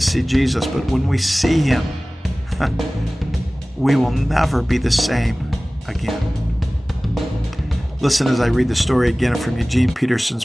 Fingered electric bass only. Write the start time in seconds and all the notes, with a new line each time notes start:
0.08 E2
0.49 D2
0.77 D2
1.04 F#2
1.44 E1
1.71 E1
2.25 B1
2.67 A1
2.94 A1
3.21 D2
3.34 B1
4.03 A1
4.16 A1
4.30 A#1
4.44 B1
4.85 A1
5.13 A1
5.40 D2
5.53 B1
6.22 A1
6.35 A1
6.50 A#1
6.62 B1
7.04 A1
7.31 A1
7.59 D2
7.71 B1
8.40 A1
8.53 D2
8.67 D#2
8.80 E2
9.22 D2
9.49 D2
9.76 F#2
9.88 E3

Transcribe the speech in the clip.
see Jesus, but when we see him, we will never be the same again. Listen as I read the story again from Eugene Peterson's